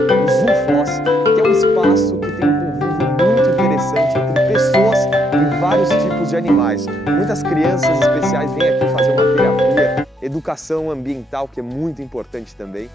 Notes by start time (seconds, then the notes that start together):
Already playing: C3 D4 E4 A4
0.09 G3 B4
0.28 C5
0.48 C4 D5
0.68 D3
0.87 F4
1.06 E4 B4
1.25 A3 A4
1.44 F4 G4
1.63 A4
1.83 G2 B4
2.22 A4
2.42 D3
2.81 G4
3.00 C3
3.19 E4 C5
3.37 D4 C5
3.58 G3
3.77 E4
3.96 E5
4.15 C3
4.36 D5
4.54 D4 C5
4.74 G3 E5
4.92 D5
5.13 C4 D5
5.32 D3
5.52 F4
5.71 E4 C5
5.90 A3 D5
6.10 F4
6.48 G2
6.87 A4
7.07 D3
7.45 G4
7.64 C3
7.83 E4 E5
8.02 D4 D5
8.23 G3
8.60 C5
8.81 C3
8.98 C5
9.18 D4 A4
9.38 G3 B4
9.59 C5
9.77 C4 D5
9.97 D3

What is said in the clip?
o Zulfoz, que é um espaço que tem um convívio muito interessante entre pessoas e vários tipos de animais. Muitas crianças especiais vêm aqui fazer uma terapia, educação ambiental, que é muito importante também.